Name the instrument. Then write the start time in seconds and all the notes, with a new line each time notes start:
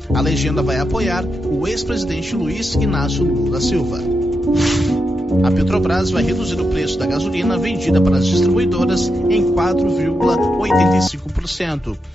grand piano
0.10 C#2
0.55 F#4
1.00 A#3
1.45 F#4
1.89 C#4
2.32 A#3
2.74 C#2
3.19 F4
3.62 B3
4.05 F4
4.47 D4
4.88 B3
5.31 F#2
5.73 F#4
6.16 A#3
6.57 F#4
7.00 C#4
7.43 A#3
7.88 F#2
8.33 F4
8.78 B3
9.24 F4
9.71 C#4
10.20 B3 A#4 A#5
10.38 G#4 G#5
10.70 F#2 A#4 F#5 A#5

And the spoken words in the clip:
A legenda vai apoiar o ex-presidente Luiz Inácio Lula da Silva a Petrobras vai reduzir o preço da gasolina vendida para as distribuidoras em 4,85%.